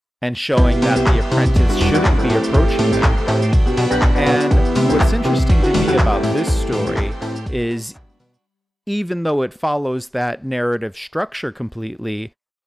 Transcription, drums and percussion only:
0.58 kick loud
0.58 ride medium
0.58 shaker medium
0.72 shaker soft
0.82 open hi-hat loud
0.96 shaker medium
1.06 kick loud
1.06 clap loud
1.06 ride medium
1.06 shaker medium
1.21 shaker soft
1.32 open hi-hat loud
1.45 kick medium
1.45 shaker medium
1.56 kick loud
1.56 ride medium
1.56 shaker medium
1.70 shaker soft
1.81 open hi-hat loud
1.95 shaker medium
2.05 kick loud
2.05 clap loud
2.05 ride medium
2.05 shaker medium
2.19 shaker soft
2.30 open hi-hat medium
2.44 shaker medium
2.54 kick loud
2.54 ride medium
2.54 shaker medium
2.68 shaker soft
2.79 open hi-hat loud
2.93 shaker medium
3.03 kick loud
3.03 clap loud
3.03 ride medium
3.03 shaker medium
3.18 shaker soft
3.28 clap soft
3.28 open hi-hat loud
3.42 shaker medium
3.53 kick loud
3.53 ride medium
3.53 shaker medium
3.67 shaker soft
3.77 open hi-hat loud
3.91 shaker medium
4.02 kick loud
4.02 clap loud
4.02 ride medium
4.02 shaker medium
4.16 shaker soft
4.27 open hi-hat loud
4.41 shaker medium
4.51 kick loud
4.51 ride medium
4.51 tambourine soft
4.51 shaker medium
4.65 tambourine soft
4.65 shaker soft
4.75 open hi-hat loud
4.75 tambourine loud
4.75 high conga medium
4.89 tambourine soft
4.89 shaker medium
5.00 kick loud
5.00 clap loud
5.00 ride medium
5.00 tambourine medium
5.00 shaker medium
5.13 tambourine soft
5.13 shaker soft
5.25 open hi-hat loud
5.25 tambourine loud
5.38 kick medium
5.38 tambourine soft
5.38 shaker medium
5.49 kick loud
5.49 ride medium
5.49 tambourine medium
5.49 shaker medium
5.63 tambourine soft
5.63 shaker soft
5.74 open hi-hat loud
5.74 tambourine medium
5.74 high conga loud
5.74 low conga loud
5.87 tambourine soft
5.87 shaker medium
5.98 kick loud
5.98 clap loud
5.98 ride medium
5.98 tambourine medium
5.98 low conga medium
5.98 shaker medium
6.12 tambourine soft
6.12 shaker soft
6.23 open hi-hat loud
6.23 tambourine loud
6.23 high conga loud
6.37 tambourine soft
6.37 shaker medium
6.48 kick loud
6.48 ride medium
6.48 tambourine medium
6.48 shaker medium
6.61 tambourine soft
6.61 shaker soft
6.72 open hi-hat loud
6.72 tambourine medium
6.72 high conga medium
6.72 low conga medium
6.86 tambourine soft
6.86 shaker medium
6.97 kick loud
6.97 clap loud
6.97 ride medium
6.97 tambourine soft
6.97 shaker medium
7.11 tambourine soft
7.11 shaker soft
7.21 clap soft
7.21 open hi-hat medium
7.21 tambourine medium
7.36 tambourine soft
7.36 shaker medium
7.46 kick loud
7.46 ride medium
7.46 tambourine medium
7.46 shaker medium
7.60 tambourine soft
7.60 shaker soft
7.71 open hi-hat loud
7.71 tambourine loud
7.85 tambourine soft
7.85 shaker medium
7.95 kick loud
7.95 clap loud
7.95 ride medium
7.95 shaker medium
8.09 tambourine soft
8.09 high conga medium
8.09 shaker soft
8.20 open hi-hat loud
8.20 tambourine medium
8.20 low conga medium
8.34 shaker medium

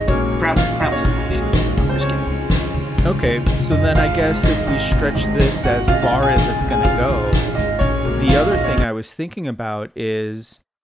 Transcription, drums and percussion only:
0.08 kick loud
0.08 ride medium
0.32 ride soft
0.56 kick loud
0.56 snare loud
0.56 ride medium
0.80 floor tom medium
0.80 ride medium
1.04 kick loud
1.04 ride medium
1.29 floor tom medium
1.29 ride medium
1.53 kick loud
1.53 snare loud
1.53 ride medium
1.65 ride soft
1.78 kick loud
1.78 snare soft
1.78 floor tom medium
1.78 ride medium
2.02 ride medium
2.26 ride medium
2.49 kick medium
2.49 snare loud
2.49 ride medium
2.73 floor tom medium
2.73 ride medium
2.98 kick loud
2.98 ride medium
3.22 floor tom medium
3.22 ride medium
3.47 kick loud
3.47 snare medium
3.59 high tom medium
3.71 mid tom medium
3.83 floor tom medium
3.95 kick loud
3.95 crash medium
4.19 ride medium
4.43 kick loud
4.43 snare loud
4.43 ride medium
4.67 ride medium
4.80 ride soft
4.92 kick loud
4.92 ride medium
5.15 floor tom medium
5.15 ride medium
5.39 kick loud
5.39 snare loud
5.39 ride medium
5.51 ride soft
5.63 floor tom medium
5.63 ride medium
5.87 kick loud
5.87 ride medium
6.12 ride medium
6.36 kick loud
6.36 snare loud
6.36 ride medium
6.60 floor tom medium
6.60 ride medium
6.85 kick loud
6.85 ride medium
7.08 floor tom medium
7.08 ride medium
7.33 kick loud
7.33 snare loud
7.33 ride medium
7.45 ride soft
7.57 snare soft
7.57 floor tom medium
7.57 ride medium
7.81 kick loud
7.81 ride medium
8.06 ride medium
8.29 kick loud
8.29 snare loud
8.29 ride medium
8.53 floor tom medium
8.53 ride medium
8.65 ride soft
8.77 kick loud
8.77 ride medium

